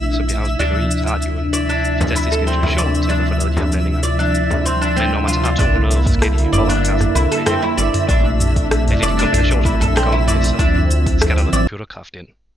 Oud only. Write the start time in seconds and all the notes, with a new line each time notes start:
0.59 D4
1.53 D5
1.69 D4
2.16 E4
2.32 A4
2.47 C4
2.63 E4
2.78 D5
3.09 D4
4.03 D5
4.19 D4
4.66 C4
4.82 D4
4.97 C4
5.27 F4
5.44 F4
5.59 D4
6.53 D5
6.69 D4
7.15 E4
7.32 A4
7.46 C4
7.62 E4
7.77 D5
8.09 D4
9.03 D5
9.19 D4
9.65 E4
9.81 A4
9.96 C4
10.12 E4
10.28 D5
10.59 D4
11.53 D5